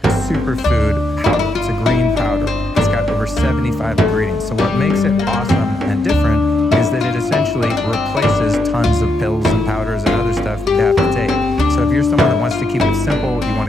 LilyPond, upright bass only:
\new Staff \with { instrumentName = "Upright bass" } { \clef bass \time 9/8 \tempo 4. = 66 g,,4 d,4 g,,4 g,,4. | g,,4 d,4 g,,4 g,,4. | g,,4 d,4 g,,4 g,,4. | g,,4 d,4 g,,4 g,,4. |
g,,4 d,4 g,,4 g,,4. | }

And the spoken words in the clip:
superfood powder. It's a green powder. It's got over 75 ingredients. So, what makes it awesome and different is that it essentially replaces tons of pills and powders and other stuff you'd have to take. So, if you're someone that wants to keep it simple, you want